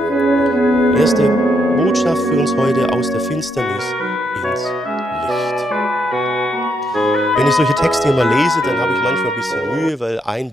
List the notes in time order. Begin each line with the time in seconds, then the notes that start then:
0.10 E2 C#4 G#4 B4 C#5
0.52 B3 G#4 B4 C#5
0.93 F2 A#3 G#4 C#5
1.14 G#3
1.36 B3 G#4 C#5
1.79 F#2 B3 F#4 C#5
2.24 A#3 F#4 C#5
3.57 B2 F#4
3.78 A#4
4.00 F#3 D#4 B4
4.43 B2 C#5 E5
4.65 D#5
4.85 G#3 C#4 E5 G#5
5.28 B2 D5
5.69 G#3 F4 B4 G#5
6.12 B2 F#4
6.53 A#3 F#4 A#5
6.94 G#2 G#4 B5
7.15 B4
7.35 B3 G#4 D#5
7.77 E2 E5 G#5
7.83 D#5
7.91 E5
8.19 B3 G#4 B4 G#5
8.63 F#2 A#4 A#5
9.06 F#3 F#4
9.51 C#2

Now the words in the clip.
Erste Botschaft für uns heute aus der Finsternis ins Licht. Wenn ich solche Texte immer lese, dann habe ich manchmal ein bisschen Mühe, weil ein